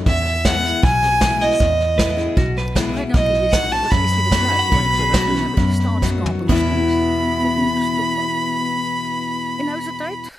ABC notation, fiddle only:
X:1
M:4/4
L:1/8
Q:1/4=146
K:E
V:1 name="Fiddle"
e2 f2 g3 d- | d3 z4 z | d2 f a b4- | b6 z2 |
b8- | b8 |]